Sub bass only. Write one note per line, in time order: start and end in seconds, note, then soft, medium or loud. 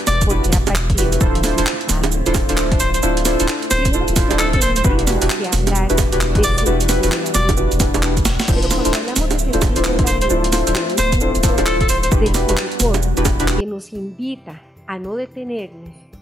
0.07 0.39 E1 loud
0.44 0.61 E1 medium
0.67 0.95 E1 loud
0.98 1.17 E1 medium
1.21 1.53 D1 loud
1.58 1.64 D1 medium
1.89 2.21 D1 loud
2.26 2.43 D1 medium
2.49 2.77 D1 loud
2.80 2.99 D1 medium
3.03 3.35 D1 loud
3.40 3.46 D1 medium
3.71 4.03 D1 loud
4.08 4.25 D1 medium
4.31 4.59 D1 loud
4.62 4.81 D1 medium
4.84 5.17 E1 loud
5.21 5.28 E1 medium
5.52 5.85 E1 loud
5.90 6.06 E1 medium
6.12 6.41 E1 loud
6.43 6.63 E1 medium
6.66 6.99 E1 loud
7.03 7.10 E1 medium
7.34 7.67 E1 loud
7.72 7.88 E1 medium
7.94 8.23 E1 loud
8.25 8.37 E1 medium
8.48 8.80 D1 loud
8.85 8.92 D1 medium
9.16 9.49 D1 loud
9.53 9.70 D1 medium
9.76 10.04 D1 loud
10.07 10.26 D1 medium
10.30 10.62 D1 loud
10.67 10.74 D1 medium
10.98 11.30 D1 loud
11.35 11.52 D1 medium
11.58 11.86 D1 loud
11.89 12.08 D1 medium
12.12 12.44 E1 loud
12.49 12.55 E1 medium
12.80 13.12 E1 loud
13.17 13.34 E1 medium
13.40 13.61 E1 loud